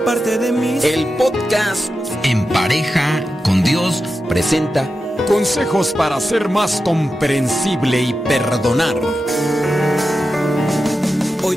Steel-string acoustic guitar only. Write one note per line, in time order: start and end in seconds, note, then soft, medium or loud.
0.00 0.96 A#4 medium
0.96 1.34 F#4 medium
1.34 2.06 G#4 medium
2.12 2.49 F#4 medium
2.51 3.99 F#4 medium
5.19 5.57 B4 medium
5.57 5.93 A#4 medium
5.95 7.14 G#4 medium
7.12 7.47 F#4 medium
8.26 8.64 C#5 medium
8.64 9.03 B4 medium
9.03 10.15 A#4 medium
10.20 10.55 F#4 medium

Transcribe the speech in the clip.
parte de mí. El podcast En pareja con Dios presenta Consejos para ser más comprensible y perdonar. Hoy